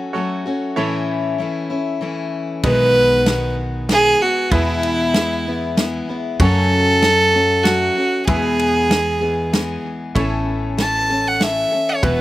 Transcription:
Already playing: F#3 A3 C#4 F#4 A4 C#5
0.13 F#3 A3 C#4 F#4 A4 C#5
0.17 F#4
0.46 F#3 A3 C#4 F#4
0.76 A2 E3 A3 C#4 E4 A4 C#5
1.38 E3 A3 C#4 E4
1.70 A3 C#4 E4
2.01 E3 A3 C#4 E4
2.63 B1 B2 D#3 G#3 B3 D#4 F#4 G#4 B4, kick, ride
3.26 D#3 G#3 B3 F#4, snare, ride
3.89 D#3 G#3 B3 F#4 G#4, snare, ride
4.21 G#3 B3 F#4
4.51 E2 B2 E3 G#3 B3 E4 G#4 B4, kick, ride
4.83 ride
5.14 E3 G#3 B3 E4, snare, ride
5.47 E3 G#3 B3 E4
5.77 E3 G#3 B3 E4, snare, ride
6.09 E3 G#3 B3 E4
6.40 F#2 C#3 F#3 A3 C#4 F#4 A4 C#5, kick, ride
7.02 F#3 A3 C#4 F#4, snare, ride
7.33 F#3 A3 C#4 F#4
7.63 F#3 A3 C#4 F#4, snare, ride
7.67 F#4
7.96 F#3 A3 C#4 F#4
8.25 E2 B2 E3 G#3 B3 E4 G#4 B4, kick, ride
8.59 ride
8.89 E3 G#3 B3 G#4, snare, ride
9.21 E3 G#3 B3 G#4
9.53 E3 G#3 B3 G#4, snare, ride
10.15 A1 A2 E3 A3 C#4 E4 A4 C#5, kick, ride
10.77 E3 A3 C#4 A4 A5, snare, ride
11.09 A3 C#4 A4
11.27 F#5
11.40 E3 A3 C#4 A4 E5, snare, ride
11.72 A3 C#4 A4
11.89 C#5
12.02 E1 E2 B2 E3 B3 E4 F#4 B4, kick, ride

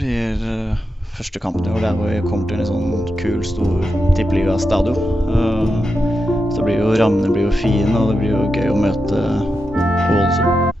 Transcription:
1.54 F2
1.88 C4
2.23 F4
2.58 C5
2.92 A4
3.26 F4
3.60 F2
3.93 D4
4.28 E4
4.62 D5
4.96 A4
5.29 E4
5.62 A#1
5.95 D4
6.28 F4
6.61 D5
6.95 A#4
7.28 F4
7.63 C2
7.98 C4
8.33 D4
8.68 C5
9.04 G4
9.40 D4
9.74 F2 A3 A4 F5
10.10 C3
10.44 F4 C5

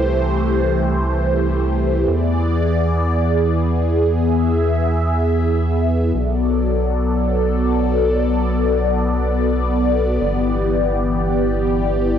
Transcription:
Already playing: C2 E3 A3 G4 C5
2.08 E2 B3 G#4 D5
4.11 E5
6.15 B1 F#3 A4 D5
10.21 G1 E3 G4

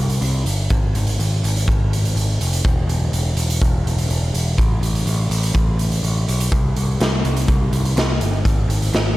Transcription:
Already playing: C2
0.09 closed hi-hat
0.21 C2, closed hi-hat
0.46 G1, closed hi-hat
0.70 G#1, kick, closed hi-hat
0.95 G#1, closed hi-hat
1.07 closed hi-hat
1.19 G#1, closed hi-hat
1.44 G#1, closed hi-hat
1.56 closed hi-hat
1.68 G#1, kick, closed hi-hat
1.93 closed hi-hat
2.05 closed hi-hat
2.15 G#1, closed hi-hat
2.41 F1, closed hi-hat
2.53 closed hi-hat
2.65 E1, kick, closed hi-hat
2.88 E1, closed hi-hat
3.12 E1, closed hi-hat
3.35 E1, closed hi-hat
3.50 closed hi-hat
3.61 E1, kick, closed hi-hat
3.85 E1, closed hi-hat
3.98 closed hi-hat
4.09 E1, closed hi-hat
4.34 E1, closed hi-hat
4.58 A1, kick, closed hi-hat
4.81 A1, closed hi-hat
4.95 closed hi-hat
5.06 A1, closed hi-hat
5.30 A1, closed hi-hat
5.43 closed hi-hat
5.54 A1, kick, closed hi-hat
5.79 closed hi-hat
5.92 closed hi-hat
6.03 A1, closed hi-hat
6.28 B1, closed hi-hat
6.40 closed hi-hat
6.52 C2, kick, closed hi-hat
6.76 C2, closed hi-hat
7.00 C2, snare, closed hi-hat
7.25 C2, closed hi-hat
7.37 closed hi-hat
7.48 C2, kick, closed hi-hat
7.72 C2, closed hi-hat
7.85 closed hi-hat
7.96 C2, snare, closed hi-hat
8.21 G1, closed hi-hat
8.45 G#1, kick, closed hi-hat
8.68 G#1, closed hi-hat
8.82 closed hi-hat
8.93 G#1, snare, closed hi-hat

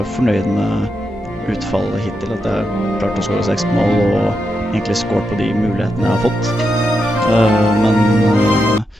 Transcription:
Already playing: C4 C5
0.02 F2 F3 A3 A4 F5
0.07 F4
0.22 A4
0.35 C5
0.51 F5
0.63 C2 C5 D5
0.79 A#3 A4 A#4
0.94 A3 F4 A4 C5
1.09 G3 G4 A4
1.23 A#1 A#2 F3 D4 F4 A#4 D5
1.39 A3 A4 A#4
1.53 C4 C5 D5
1.69 F5
1.82 F1 A#3 A#4 D5
1.97 A#4
2.10 G3 F4 G4
2.14 G3
2.26 A#4
2.39 A1 F3 A3 D#4 F4 A4 C5 D#5 F5
2.55 A4
2.69 G3 G4 C5
2.83 D#5
2.97 A1 F3 F4 C5
3.12 G3 G4 A4
3.27 A3 F4 A4
3.41 G3 G4 A4
3.55 A#1 A#2 F3 D4 F4 A#4 D5 F5
3.85 C4 C5
4.13 F1 F3 A#3 D#4 F4 A#4 C5 D#5 F5
4.45 A3 A4
4.74 A#1 A#2 F3 A#3 D4 F4 A#4 D5 F5
4.84 A#2
4.92 A#2
5.00 A#2
5.08 A#2
5.15 A#2
5.23 A#2
5.31 A#2
5.37 A#2 G4
5.47 A#2
5.55 A#2
5.62 A#2
5.67 A#2 F4
5.78 A#2
5.86 A#2
5.97 A#1 A#2 F3 A#3 D4 A#4 D5 F5 A#5
6.42 D4 D5 D6
6.57 D#4 D#5 D#6
7.01 D4 D5 D6
7.15 A1 A2 F3 C4 C5 C6
7.45 A3 A4 A5
7.75 A#1 A#2 F3 A#3 D4 A#4 D5 A#5
8.33 C2 C3 G3 C4 D#4 A#4 C5 D#5 C6

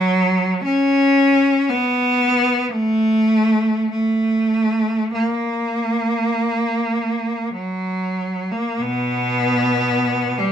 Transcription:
Already playing: F#3
0.63 C#4
1.69 B3
2.72 A3
3.91 A3
5.14 A#3
7.54 F#3
8.51 A#3
8.81 B2 B3
10.39 G3

